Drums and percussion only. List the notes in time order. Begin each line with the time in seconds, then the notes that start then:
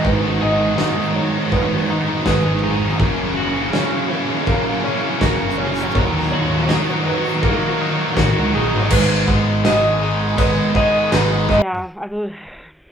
0.05 kick
0.78 snare
1.52 kick
2.26 kick, snare
3.00 kick
3.73 snare
4.47 kick
5.21 kick, snare
5.95 kick
6.69 snare
7.43 kick
8.17 kick, snare
8.90 kick, crash
9.28 kick
9.65 snare, crash
10.38 kick, crash
10.75 kick
11.12 snare, crash
11.49 kick, snare